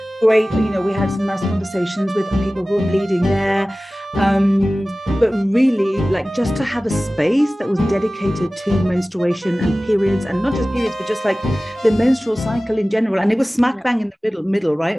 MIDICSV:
0, 0, Header, 1, 6, 480
1, 0, Start_track
1, 0, Key_signature, -3, "minor"
1, 0, Tempo, 455581
1, 1490, Time_signature, 4, 2, 24, 8
1, 14919, End_track
2, 0, Start_track
2, 0, Title_t, "Violin"
2, 0, Program_c, 0, 40
2, 11338, Note_on_c, 0, 79, 88
2, 11449, Note_on_c, 0, 75, 86
2, 11465, Note_off_c, 0, 79, 0
2, 12042, Note_off_c, 0, 75, 0
2, 12049, Note_on_c, 0, 75, 91
2, 12388, Note_off_c, 0, 75, 0
2, 12410, Note_on_c, 0, 77, 72
2, 12976, Note_off_c, 0, 77, 0
2, 13027, Note_on_c, 0, 76, 69
2, 13247, Note_off_c, 0, 76, 0
2, 14919, End_track
3, 0, Start_track
3, 0, Title_t, "Bandoneon"
3, 0, Program_c, 1, 23
3, 0, Note_on_c, 1, 72, 106
3, 259, Note_off_c, 1, 72, 0
3, 300, Note_on_c, 1, 67, 92
3, 1210, Note_off_c, 1, 67, 0
3, 1252, Note_on_c, 1, 74, 94
3, 1585, Note_off_c, 1, 74, 0
3, 1599, Note_on_c, 1, 75, 80
3, 1655, Note_off_c, 1, 75, 0
3, 1720, Note_on_c, 1, 77, 100
3, 2057, Note_off_c, 1, 77, 0
3, 2078, Note_on_c, 1, 75, 93
3, 2134, Note_off_c, 1, 75, 0
3, 2183, Note_on_c, 1, 74, 103
3, 2640, Note_off_c, 1, 74, 0
3, 2689, Note_on_c, 1, 72, 95
3, 2742, Note_off_c, 1, 72, 0
3, 2801, Note_on_c, 1, 75, 97
3, 3150, Note_on_c, 1, 77, 99
3, 3173, Note_off_c, 1, 75, 0
3, 3380, Note_off_c, 1, 77, 0
3, 3395, Note_on_c, 1, 74, 101
3, 3623, Note_off_c, 1, 74, 0
3, 3651, Note_on_c, 1, 71, 86
3, 3704, Note_off_c, 1, 71, 0
3, 3759, Note_on_c, 1, 75, 84
3, 3814, Note_off_c, 1, 75, 0
3, 3883, Note_on_c, 1, 77, 83
3, 4107, Note_off_c, 1, 77, 0
3, 4127, Note_on_c, 1, 74, 82
3, 4808, Note_off_c, 1, 74, 0
3, 5115, Note_on_c, 1, 74, 88
3, 5476, Note_off_c, 1, 74, 0
3, 5477, Note_on_c, 1, 75, 82
3, 5526, Note_off_c, 1, 75, 0
3, 5602, Note_on_c, 1, 77, 102
3, 5704, Note_off_c, 1, 77, 0
3, 5842, Note_on_c, 1, 75, 93
3, 5890, Note_off_c, 1, 75, 0
3, 5974, Note_on_c, 1, 74, 82
3, 6068, Note_off_c, 1, 74, 0
3, 6088, Note_on_c, 1, 72, 90
3, 6142, Note_off_c, 1, 72, 0
3, 6155, Note_on_c, 1, 74, 80
3, 6216, Note_off_c, 1, 74, 0
3, 6249, Note_on_c, 1, 72, 90
3, 6538, Note_off_c, 1, 72, 0
3, 6583, Note_on_c, 1, 75, 95
3, 6785, Note_off_c, 1, 75, 0
3, 6828, Note_on_c, 1, 75, 89
3, 6926, Note_off_c, 1, 75, 0
3, 6952, Note_on_c, 1, 72, 84
3, 6994, Note_off_c, 1, 72, 0
3, 7064, Note_on_c, 1, 74, 88
3, 7161, Note_off_c, 1, 74, 0
3, 7300, Note_on_c, 1, 72, 99
3, 7724, Note_off_c, 1, 72, 0
3, 7781, Note_on_c, 1, 68, 79
3, 8004, Note_off_c, 1, 68, 0
3, 8017, Note_on_c, 1, 67, 95
3, 8065, Note_off_c, 1, 67, 0
3, 8067, Note_on_c, 1, 68, 76
3, 8130, Note_off_c, 1, 68, 0
3, 8175, Note_on_c, 1, 67, 93
3, 8914, Note_off_c, 1, 67, 0
3, 8969, Note_on_c, 1, 74, 94
3, 9284, Note_off_c, 1, 74, 0
3, 9322, Note_on_c, 1, 75, 82
3, 9368, Note_off_c, 1, 75, 0
3, 9432, Note_on_c, 1, 77, 94
3, 9534, Note_off_c, 1, 77, 0
3, 9684, Note_on_c, 1, 75, 95
3, 9729, Note_off_c, 1, 75, 0
3, 9799, Note_on_c, 1, 74, 90
3, 9845, Note_off_c, 1, 74, 0
3, 9925, Note_on_c, 1, 71, 97
3, 10465, Note_off_c, 1, 71, 0
3, 10516, Note_on_c, 1, 71, 89
3, 10872, Note_off_c, 1, 71, 0
3, 10875, Note_on_c, 1, 72, 87
3, 12507, Note_off_c, 1, 72, 0
3, 14919, End_track
4, 0, Start_track
4, 0, Title_t, "String section"
4, 0, Program_c, 2, 48
4, 538, Note_on_c, 2, 60, 80
4, 542, Note_on_c, 2, 62, 69
4, 544, Note_on_c, 2, 67, 80
4, 738, Note_off_c, 2, 60, 0
4, 740, Note_off_c, 2, 62, 0
4, 741, Note_off_c, 2, 67, 0
4, 1015, Note_on_c, 2, 60, 52
4, 1016, Note_on_c, 2, 62, 43
4, 1020, Note_on_c, 2, 67, 62
4, 1214, Note_off_c, 2, 60, 0
4, 1215, Note_off_c, 2, 62, 0
4, 1217, Note_off_c, 2, 67, 0
4, 1489, Note_on_c, 2, 57, 73
4, 1493, Note_on_c, 2, 65, 72
4, 1496, Note_on_c, 2, 67, 83
4, 1690, Note_off_c, 2, 57, 0
4, 1692, Note_off_c, 2, 65, 0
4, 1694, Note_off_c, 2, 67, 0
4, 2446, Note_on_c, 2, 57, 75
4, 2446, Note_on_c, 2, 65, 66
4, 2451, Note_on_c, 2, 67, 76
4, 2648, Note_off_c, 2, 57, 0
4, 2648, Note_off_c, 2, 65, 0
4, 2650, Note_off_c, 2, 67, 0
4, 2927, Note_on_c, 2, 65, 51
4, 2929, Note_on_c, 2, 67, 58
4, 2930, Note_on_c, 2, 57, 56
4, 3127, Note_off_c, 2, 65, 0
4, 3128, Note_off_c, 2, 57, 0
4, 3128, Note_off_c, 2, 67, 0
4, 3408, Note_on_c, 2, 59, 67
4, 3408, Note_on_c, 2, 67, 84
4, 3409, Note_on_c, 2, 62, 69
4, 3608, Note_off_c, 2, 59, 0
4, 3608, Note_off_c, 2, 62, 0
4, 3608, Note_off_c, 2, 67, 0
4, 4369, Note_on_c, 2, 59, 66
4, 4373, Note_on_c, 2, 62, 67
4, 4376, Note_on_c, 2, 67, 70
4, 4570, Note_off_c, 2, 59, 0
4, 4572, Note_off_c, 2, 62, 0
4, 4574, Note_off_c, 2, 67, 0
4, 4854, Note_on_c, 2, 59, 46
4, 4854, Note_on_c, 2, 62, 42
4, 4856, Note_on_c, 2, 67, 52
4, 5055, Note_off_c, 2, 59, 0
4, 5055, Note_off_c, 2, 62, 0
4, 5056, Note_off_c, 2, 67, 0
4, 5333, Note_on_c, 2, 60, 71
4, 5336, Note_on_c, 2, 62, 67
4, 5341, Note_on_c, 2, 63, 78
4, 5536, Note_off_c, 2, 60, 0
4, 5538, Note_off_c, 2, 62, 0
4, 5540, Note_off_c, 2, 63, 0
4, 6297, Note_on_c, 2, 60, 76
4, 6299, Note_on_c, 2, 62, 63
4, 6301, Note_on_c, 2, 63, 80
4, 6499, Note_off_c, 2, 60, 0
4, 6500, Note_off_c, 2, 62, 0
4, 6501, Note_off_c, 2, 63, 0
4, 6779, Note_on_c, 2, 60, 52
4, 6780, Note_on_c, 2, 62, 47
4, 6784, Note_on_c, 2, 63, 57
4, 6980, Note_off_c, 2, 60, 0
4, 6981, Note_off_c, 2, 62, 0
4, 6983, Note_off_c, 2, 63, 0
4, 7254, Note_on_c, 2, 60, 63
4, 7257, Note_on_c, 2, 56, 72
4, 7261, Note_on_c, 2, 63, 72
4, 7457, Note_off_c, 2, 60, 0
4, 7458, Note_off_c, 2, 56, 0
4, 7460, Note_off_c, 2, 63, 0
4, 8206, Note_on_c, 2, 56, 79
4, 8210, Note_on_c, 2, 60, 68
4, 8210, Note_on_c, 2, 63, 87
4, 8410, Note_off_c, 2, 56, 0
4, 8412, Note_off_c, 2, 60, 0
4, 8412, Note_off_c, 2, 63, 0
4, 8683, Note_on_c, 2, 56, 52
4, 8686, Note_on_c, 2, 60, 51
4, 8688, Note_on_c, 2, 63, 58
4, 8887, Note_off_c, 2, 56, 0
4, 8888, Note_off_c, 2, 60, 0
4, 8889, Note_off_c, 2, 63, 0
4, 9160, Note_on_c, 2, 55, 72
4, 9161, Note_on_c, 2, 59, 72
4, 9163, Note_on_c, 2, 65, 81
4, 9365, Note_off_c, 2, 55, 0
4, 9365, Note_off_c, 2, 59, 0
4, 9366, Note_off_c, 2, 65, 0
4, 10123, Note_on_c, 2, 55, 72
4, 10125, Note_on_c, 2, 59, 67
4, 10130, Note_on_c, 2, 65, 87
4, 10326, Note_off_c, 2, 55, 0
4, 10327, Note_off_c, 2, 59, 0
4, 10329, Note_off_c, 2, 65, 0
4, 10610, Note_on_c, 2, 55, 50
4, 10612, Note_on_c, 2, 59, 49
4, 10615, Note_on_c, 2, 65, 60
4, 10810, Note_off_c, 2, 55, 0
4, 10811, Note_off_c, 2, 59, 0
4, 10813, Note_off_c, 2, 65, 0
4, 11089, Note_on_c, 2, 55, 69
4, 11090, Note_on_c, 2, 60, 68
4, 11095, Note_on_c, 2, 63, 81
4, 11290, Note_off_c, 2, 55, 0
4, 11290, Note_off_c, 2, 60, 0
4, 11293, Note_off_c, 2, 63, 0
4, 12043, Note_on_c, 2, 60, 67
4, 12045, Note_on_c, 2, 63, 78
4, 12046, Note_on_c, 2, 55, 66
4, 12250, Note_off_c, 2, 60, 0
4, 12251, Note_off_c, 2, 55, 0
4, 12251, Note_off_c, 2, 63, 0
4, 12531, Note_on_c, 2, 55, 51
4, 12535, Note_on_c, 2, 59, 44
4, 12535, Note_on_c, 2, 65, 52
4, 12737, Note_off_c, 2, 55, 0
4, 12739, Note_off_c, 2, 59, 0
4, 12739, Note_off_c, 2, 65, 0
4, 13022, Note_on_c, 2, 55, 51
4, 13022, Note_on_c, 2, 64, 55
4, 13025, Note_on_c, 2, 60, 47
4, 13223, Note_off_c, 2, 55, 0
4, 13223, Note_off_c, 2, 64, 0
4, 13224, Note_off_c, 2, 60, 0
4, 14919, End_track
5, 0, Start_track
5, 0, Title_t, "Nylon-string guitar"
5, 0, Program_c, 3, 24
5, 548, Note_on_c, 3, 48, 77
5, 549, Note_on_c, 3, 55, 78
5, 554, Note_on_c, 3, 60, 93
5, 554, Note_on_c, 3, 62, 95
5, 558, Note_on_c, 3, 67, 77
5, 636, Note_off_c, 3, 48, 0
5, 637, Note_off_c, 3, 55, 0
5, 639, Note_off_c, 3, 60, 0
5, 639, Note_off_c, 3, 62, 0
5, 641, Note_off_c, 3, 67, 0
5, 1021, Note_on_c, 3, 48, 76
5, 1025, Note_on_c, 3, 55, 82
5, 1025, Note_on_c, 3, 60, 72
5, 1032, Note_on_c, 3, 62, 75
5, 1034, Note_on_c, 3, 67, 83
5, 1194, Note_off_c, 3, 48, 0
5, 1196, Note_off_c, 3, 55, 0
5, 1196, Note_off_c, 3, 60, 0
5, 1199, Note_off_c, 3, 62, 0
5, 1200, Note_off_c, 3, 67, 0
5, 1493, Note_on_c, 3, 53, 86
5, 1496, Note_on_c, 3, 55, 90
5, 1499, Note_on_c, 3, 60, 84
5, 1503, Note_on_c, 3, 67, 102
5, 1585, Note_off_c, 3, 53, 0
5, 1587, Note_off_c, 3, 55, 0
5, 1588, Note_off_c, 3, 60, 0
5, 1590, Note_off_c, 3, 67, 0
5, 2447, Note_on_c, 3, 53, 88
5, 2451, Note_on_c, 3, 55, 86
5, 2452, Note_on_c, 3, 60, 92
5, 2459, Note_on_c, 3, 67, 89
5, 2541, Note_off_c, 3, 53, 0
5, 2543, Note_off_c, 3, 55, 0
5, 2544, Note_off_c, 3, 60, 0
5, 2547, Note_off_c, 3, 67, 0
5, 2931, Note_on_c, 3, 53, 74
5, 2936, Note_on_c, 3, 60, 72
5, 2938, Note_on_c, 3, 55, 74
5, 2940, Note_on_c, 3, 67, 86
5, 3105, Note_off_c, 3, 53, 0
5, 3108, Note_off_c, 3, 60, 0
5, 3109, Note_off_c, 3, 55, 0
5, 3110, Note_off_c, 3, 67, 0
5, 3400, Note_on_c, 3, 50, 79
5, 3407, Note_on_c, 3, 55, 75
5, 3409, Note_on_c, 3, 62, 82
5, 3412, Note_on_c, 3, 59, 95
5, 3417, Note_on_c, 3, 67, 100
5, 3497, Note_off_c, 3, 50, 0
5, 3500, Note_off_c, 3, 55, 0
5, 3501, Note_off_c, 3, 62, 0
5, 3502, Note_off_c, 3, 59, 0
5, 3505, Note_off_c, 3, 67, 0
5, 4368, Note_on_c, 3, 50, 86
5, 4369, Note_on_c, 3, 55, 71
5, 4373, Note_on_c, 3, 59, 80
5, 4376, Note_on_c, 3, 62, 84
5, 4377, Note_on_c, 3, 67, 90
5, 4462, Note_off_c, 3, 50, 0
5, 4462, Note_off_c, 3, 55, 0
5, 4464, Note_off_c, 3, 59, 0
5, 4466, Note_off_c, 3, 62, 0
5, 4466, Note_off_c, 3, 67, 0
5, 4857, Note_on_c, 3, 50, 65
5, 4868, Note_on_c, 3, 55, 72
5, 4868, Note_on_c, 3, 59, 66
5, 4872, Note_on_c, 3, 62, 66
5, 4876, Note_on_c, 3, 67, 68
5, 5033, Note_off_c, 3, 50, 0
5, 5038, Note_off_c, 3, 55, 0
5, 5038, Note_off_c, 3, 59, 0
5, 5041, Note_off_c, 3, 62, 0
5, 5042, Note_off_c, 3, 67, 0
5, 5342, Note_on_c, 3, 51, 91
5, 5344, Note_on_c, 3, 48, 75
5, 5350, Note_on_c, 3, 55, 76
5, 5352, Note_on_c, 3, 62, 76
5, 5354, Note_on_c, 3, 67, 73
5, 5432, Note_off_c, 3, 51, 0
5, 5433, Note_off_c, 3, 48, 0
5, 5436, Note_off_c, 3, 55, 0
5, 5437, Note_off_c, 3, 62, 0
5, 5439, Note_off_c, 3, 67, 0
5, 6289, Note_on_c, 3, 48, 74
5, 6295, Note_on_c, 3, 55, 85
5, 6296, Note_on_c, 3, 51, 84
5, 6301, Note_on_c, 3, 62, 89
5, 6307, Note_on_c, 3, 67, 101
5, 6387, Note_off_c, 3, 48, 0
5, 6391, Note_off_c, 3, 51, 0
5, 6391, Note_off_c, 3, 55, 0
5, 6393, Note_off_c, 3, 62, 0
5, 6396, Note_off_c, 3, 67, 0
5, 6788, Note_on_c, 3, 51, 75
5, 6789, Note_on_c, 3, 48, 71
5, 6791, Note_on_c, 3, 55, 74
5, 6795, Note_on_c, 3, 67, 68
5, 6798, Note_on_c, 3, 62, 75
5, 6961, Note_off_c, 3, 51, 0
5, 6962, Note_off_c, 3, 48, 0
5, 6963, Note_off_c, 3, 55, 0
5, 6965, Note_off_c, 3, 67, 0
5, 6966, Note_off_c, 3, 62, 0
5, 7268, Note_on_c, 3, 51, 76
5, 7269, Note_on_c, 3, 56, 83
5, 7272, Note_on_c, 3, 60, 81
5, 7276, Note_on_c, 3, 68, 92
5, 7278, Note_on_c, 3, 63, 79
5, 7356, Note_off_c, 3, 51, 0
5, 7357, Note_off_c, 3, 56, 0
5, 7358, Note_off_c, 3, 60, 0
5, 7360, Note_off_c, 3, 68, 0
5, 7362, Note_off_c, 3, 63, 0
5, 8207, Note_on_c, 3, 51, 84
5, 8207, Note_on_c, 3, 56, 94
5, 8213, Note_on_c, 3, 60, 81
5, 8217, Note_on_c, 3, 63, 90
5, 8217, Note_on_c, 3, 68, 93
5, 8304, Note_off_c, 3, 51, 0
5, 8304, Note_off_c, 3, 56, 0
5, 8307, Note_off_c, 3, 60, 0
5, 8309, Note_off_c, 3, 63, 0
5, 8309, Note_off_c, 3, 68, 0
5, 8689, Note_on_c, 3, 51, 66
5, 8694, Note_on_c, 3, 63, 76
5, 8695, Note_on_c, 3, 56, 69
5, 8697, Note_on_c, 3, 60, 69
5, 8701, Note_on_c, 3, 68, 85
5, 8866, Note_off_c, 3, 51, 0
5, 8869, Note_off_c, 3, 56, 0
5, 8869, Note_off_c, 3, 63, 0
5, 8870, Note_off_c, 3, 60, 0
5, 8873, Note_off_c, 3, 68, 0
5, 9165, Note_on_c, 3, 55, 88
5, 9169, Note_on_c, 3, 59, 82
5, 9177, Note_on_c, 3, 65, 92
5, 9260, Note_off_c, 3, 55, 0
5, 9262, Note_off_c, 3, 59, 0
5, 9266, Note_off_c, 3, 65, 0
5, 10118, Note_on_c, 3, 55, 85
5, 10125, Note_on_c, 3, 59, 97
5, 10129, Note_on_c, 3, 65, 92
5, 10216, Note_off_c, 3, 55, 0
5, 10220, Note_off_c, 3, 59, 0
5, 10222, Note_off_c, 3, 65, 0
5, 10596, Note_on_c, 3, 55, 64
5, 10604, Note_on_c, 3, 59, 72
5, 10605, Note_on_c, 3, 65, 79
5, 10779, Note_off_c, 3, 55, 0
5, 10784, Note_off_c, 3, 59, 0
5, 10784, Note_off_c, 3, 65, 0
5, 11076, Note_on_c, 3, 48, 78
5, 11079, Note_on_c, 3, 51, 91
5, 11080, Note_on_c, 3, 55, 71
5, 11086, Note_on_c, 3, 60, 84
5, 11091, Note_on_c, 3, 67, 93
5, 11176, Note_off_c, 3, 48, 0
5, 11177, Note_off_c, 3, 51, 0
5, 11178, Note_off_c, 3, 55, 0
5, 11181, Note_off_c, 3, 60, 0
5, 11183, Note_off_c, 3, 67, 0
5, 12049, Note_on_c, 3, 48, 76
5, 12050, Note_on_c, 3, 51, 79
5, 12057, Note_on_c, 3, 60, 86
5, 12058, Note_on_c, 3, 55, 87
5, 12061, Note_on_c, 3, 67, 84
5, 12144, Note_off_c, 3, 48, 0
5, 12145, Note_off_c, 3, 51, 0
5, 12149, Note_off_c, 3, 55, 0
5, 12149, Note_off_c, 3, 60, 0
5, 12150, Note_off_c, 3, 67, 0
5, 12529, Note_on_c, 3, 55, 67
5, 12533, Note_on_c, 3, 59, 69
5, 12542, Note_on_c, 3, 65, 75
5, 12713, Note_off_c, 3, 55, 0
5, 12715, Note_off_c, 3, 59, 0
5, 12719, Note_off_c, 3, 65, 0
5, 13029, Note_on_c, 3, 48, 72
5, 13032, Note_on_c, 3, 52, 73
5, 13041, Note_on_c, 3, 55, 77
5, 13043, Note_on_c, 3, 60, 90
5, 13050, Note_on_c, 3, 64, 83
5, 13217, Note_off_c, 3, 48, 0
5, 13219, Note_off_c, 3, 52, 0
5, 13223, Note_off_c, 3, 55, 0
5, 13224, Note_off_c, 3, 60, 0
5, 13228, Note_off_c, 3, 64, 0
5, 14919, End_track
6, 0, Start_track
6, 0, Title_t, "Double bass"
6, 0, Program_c, 4, 43
6, 531, Note_on_c, 4, 38, 104
6, 734, Note_off_c, 4, 38, 0
6, 1014, Note_on_c, 4, 31, 69
6, 1214, Note_off_c, 4, 31, 0
6, 1489, Note_on_c, 4, 41, 93
6, 1690, Note_off_c, 4, 41, 0
6, 2439, Note_on_c, 4, 36, 107
6, 2644, Note_off_c, 4, 36, 0
6, 2919, Note_on_c, 4, 41, 70
6, 3123, Note_off_c, 4, 41, 0
6, 3395, Note_on_c, 4, 31, 95
6, 3601, Note_off_c, 4, 31, 0
6, 4359, Note_on_c, 4, 38, 92
6, 4565, Note_off_c, 4, 38, 0
6, 4851, Note_on_c, 4, 31, 65
6, 5054, Note_off_c, 4, 31, 0
6, 5336, Note_on_c, 4, 36, 90
6, 5537, Note_off_c, 4, 36, 0
6, 6295, Note_on_c, 4, 31, 96
6, 6498, Note_off_c, 4, 31, 0
6, 6772, Note_on_c, 4, 36, 64
6, 6977, Note_off_c, 4, 36, 0
6, 7011, Note_on_c, 4, 30, 51
6, 7241, Note_off_c, 4, 30, 0
6, 7248, Note_on_c, 4, 32, 92
6, 7453, Note_off_c, 4, 32, 0
6, 8208, Note_on_c, 4, 39, 101
6, 8411, Note_off_c, 4, 39, 0
6, 8686, Note_on_c, 4, 32, 67
6, 8889, Note_off_c, 4, 32, 0
6, 9163, Note_on_c, 4, 31, 98
6, 9366, Note_off_c, 4, 31, 0
6, 10127, Note_on_c, 4, 38, 102
6, 10328, Note_off_c, 4, 38, 0
6, 10610, Note_on_c, 4, 31, 70
6, 10810, Note_off_c, 4, 31, 0
6, 10840, Note_on_c, 4, 34, 57
6, 11084, Note_off_c, 4, 34, 0
6, 11094, Note_on_c, 4, 36, 94
6, 11292, Note_off_c, 4, 36, 0
6, 12051, Note_on_c, 4, 31, 95
6, 12254, Note_off_c, 4, 31, 0
6, 12540, Note_on_c, 4, 31, 64
6, 12742, Note_off_c, 4, 31, 0
6, 13021, Note_on_c, 4, 36, 55
6, 13222, Note_off_c, 4, 36, 0
6, 14919, End_track
0, 0, End_of_file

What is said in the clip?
great you know we had some nice conversations with people who were bleeding there um, but really like just to have a space that was dedicated to menstruation and periods and not just periods but just like the menstrual cycle in general and it was smack bang in the middle middle right